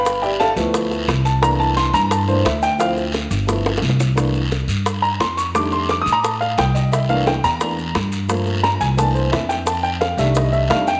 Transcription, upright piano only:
X:1
M:4/4
L:1/8
Q:1/4=175
K:Cmix
V:1 name="Upright piano"
[=Bfg=b] [Gdeg] [Aefa] z4 a | b a c' b a c e g | f z6 z | z4 z b c' _d' |
d' c' (3d' _e' b a f g _e | e f g b3 z2 | z2 b _a =a c e g | a g f e _e =e f g |]
V:2 name="Upright piano"
z3 [F,A,=B,E]3 z2 | [E,A,B,D]4- [E,A,B,D] [E,A,B,D] z2 | [F,CE] z3 [F,A,=B,E] z3 | [E,A,B,D] z6 z |
[_E,G,A,D]3 z4 z | z [E,A,B,D] z2 [E,A,B,D] z3 | [F,A,B,]4 [E,A,B,D]4 | z3 [_E,G,A,D]3 [E,G,A,D] z |]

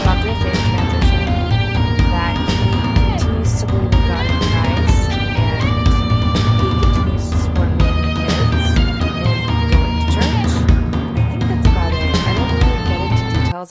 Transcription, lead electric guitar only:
X:1
M:4/4
L:1/8
Q:1/4=124
K:Gm
V:1 name="Lead electric guitar"
G B2 A G F G B- | B4- B z3 | B c2 B A G B d- | d4- d z3 |
e e2 g f e c B- | B3 z4 z | A c2 B A2 A2 |]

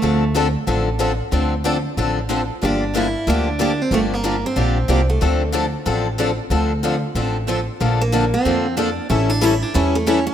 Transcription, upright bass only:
X:1
M:4/4
L:1/8
Q:"Swing" 1/4=185
K:Dm
V:1 name="Upright bass" clef=bass
D,,4 A,,,4 | D,,4 A,,,4 | G,,,4 D,,4 | G,,,4 B,,,2 C,,2 |
D,,4 A,,,4 | D,,4 A,,,4 | B,,,4 F,,4 | A,,,4 E,,4 |]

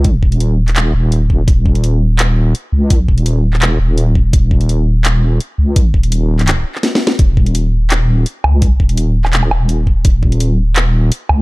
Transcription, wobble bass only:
X:1
M:4/4
L:1/8
Q:1/4=168
K:Db
V:1 name="Wobble bass" clef=bass
D,, E,,,4 E,,,2 E,,, | E,,,6 z D,,- | D,, E,,,4 E,,,3 | E,,,6 z D,,- |
D,, E,,,4 z3 | E,,,6 z D,,- | D,, E,,,4 E,,,3 | E,,,6 z D,, |]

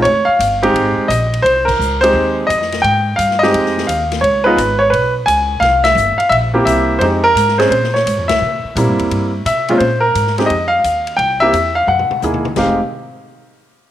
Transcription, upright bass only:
X:1
M:4/4
L:1/8
Q:"Swing" 1/4=172
K:Fm
V:1 name="Upright bass" clef=bass
F,,, z G,,,2 A,,, z B,,,2 | C,,2 D,,2 E,,2 F,,2 | A,,2 G,,2 F,,2 E,,2 | D,,2 A,,,2 _C,,2 D,,2 |
C,,2 G,,, z B,,,2 C,,2 | F,,2 A,,2 B,,2 (3A,, F,, D,, | C, z (3B,, G,, =E,, G,,2 C,2 | B,,2 A,,2 F,,2 E,,2 |
C,,2 =E,,2 _G,, z _E,,2 | F,,, z6 z |]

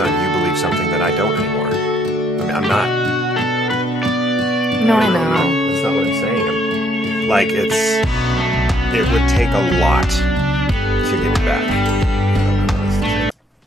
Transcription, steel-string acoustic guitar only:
X:1
M:4/4
L:1/16
Q:1/4=90
K:Bm
V:1 name="Steel-string acoustic guitar"
[D,A,DF]2 D2 A,2 F2 A,2 F2 D2 F2 | [B,,F]2 D2 B,2 F2 B,2 F2 D2 F2 | [C,A]2 C2 A,2 A2 A,2 A2 C2 A2 | [B,,F]4 C2 F2 F,6 D2 |
[G,A]2 D2 B,2 G A B,2 D2 B,2 D2 |]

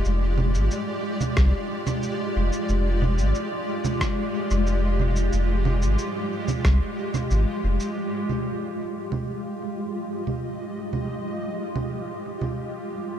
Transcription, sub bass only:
X:1
M:4/4
L:1/16
Q:1/4=91
K:Fdor
V:1 name="Sub bass" clef=bass
F,,,3 A,,, z4 C,, z4 z F,,, z | F,,,3 A,,, z6 z F,,,4- F,,, | F,,,3 A,,, z4 C,, z3 A,,, z F,,, z | z16 |
z16 |]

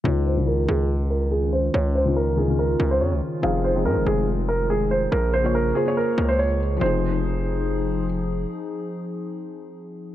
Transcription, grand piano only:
X:1
M:4/4
L:1/16
Q:1/4=142
K:Fm
V:1 name="Grand piano"
d2 c2 B2 A2 z2 B2 A2 c2 | d2 c2 B2 A2 B3 c d2 z2 | f2 c2 B2 A2 z2 B2 A2 c2 | B2 c2 B2 A2 B3 c d2 z2 |
c12 z4 | z16 |]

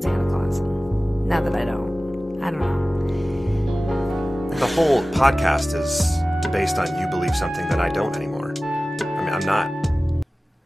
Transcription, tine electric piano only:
X:1
M:6/8
L:1/8
Q:3/8=47
K:F#dor
V:1 name="Tine electric piano"
[F,C^EG^A]3 [F,CEG=c]3 | [F,C^EG^A]3 [F,CGA^e]3 | [=D,=DEF=c=d]3 [D,DEF^c]3 | [=D,=DEFc]3 [D,DEFc]3 |]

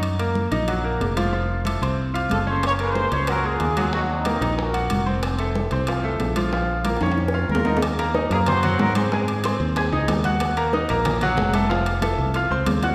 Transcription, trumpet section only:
X:1
M:4/4
L:1/8
Q:1/4=185
K:Ebdor
V:1 name="Trumpet section"
z8 | z6 [F=A] [Ac] | [Bd] [Ac]3 [GB] [FA]2 [FA] | [EG] [CE]3 [GB]3 z |
z8 | z6 [FB]2 | z3 [FA] [Gc]2 [GB] [EA]- | [EA]3 z4 z |
z8 | z8 |]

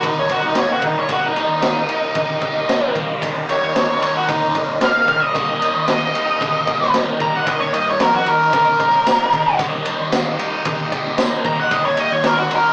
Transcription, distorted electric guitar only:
X:1
M:4/4
L:1/8
Q:1/4=113
K:Eb
V:1 name="Distorted electric guitar" clef=bass
[E,,E,G,B,E] G, B, G, E, G, B, E | E,, G, B, G, E, G, B, E | E,, G, B, G, E, G, B, E | E,, G, B, G, E, G, B, E |
E,, G, B, G, E, G, B, E | E,, G, B, G, E, G, B, E |]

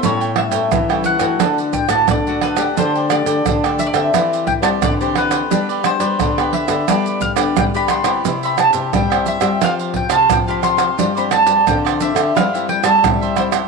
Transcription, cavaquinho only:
X:1
M:4/4
L:1/16
Q:1/4=88
K:C
V:1 name="Cavaquinho"
[EA^cg] [Acg] z [Acg] [EAcg] [Acg]2 [Acg] [DAd^f] [Adf] z [Adf]2 [Adf] [DAdf] [Adf] | [DAdg] [Adg] z [Adg] [DAdg] [Adg]2 [Adg] [EGcd] [Gcd] z [Gcd]2 [Gcd] [EGcd] [Gcd] | [DGBd] [GBd] z [GBd] [DGBd] [GBd]2 [GBd] [DGBd] [GBd] z [GBd]2 [GBd] [DGBd] [GBd] | [EGce] [Gce] z [Gce] [EGce] [Gce]2 [Gce] [FGcf] [Gcf] z [Gcf]2 [Gcf] [FGcf] [Gcf] |
[FGcd] [Gcd] z [Gcd] [FGcd] [Gcd]2 [Gcd] [EGce] [Gce] z [Gce]2 [Gce] [EGce] [Gce] |]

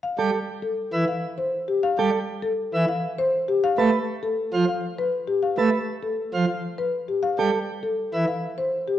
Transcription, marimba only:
X:1
M:3/4
L:1/16
Q:1/4=100
K:Flyd
V:1 name="Marimba"
f z3 A z2 f z c z G | f z3 A z2 f z c z G | f z3 A z2 f z B z G | f z3 A z2 f z B z G |
f z3 A z2 f z c z G |]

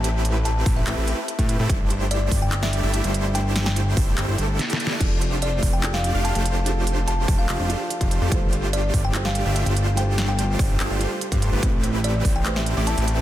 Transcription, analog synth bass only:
X:1
M:4/4
L:1/16
Q:1/4=145
K:Flyd
V:1 name="Analog synth bass" clef=bass
A,,,6 A,,,2 A,,, A,,,2 z2 A,,2 A,, | G,,,6 G,,,4- G,,, G,,,2 G,,,3- | G,,,6 G,,,2 G,,, G,,, G,,,2 z4 | F,,,6 F,,,4- F,,, F,,,2 F,,,3- |
F,,,6 F,,,2 F,,, F,,,2 z2 F,,,2 F,, | G,,,6 G,,,4- G,,, G,,,2 G,,,3- | G,,,6 G,,,2 G,,, G,,,2 z2 G,,2 G,,, | A,,,6 A,,,4- A,,, A,,,2 A,,,3 |]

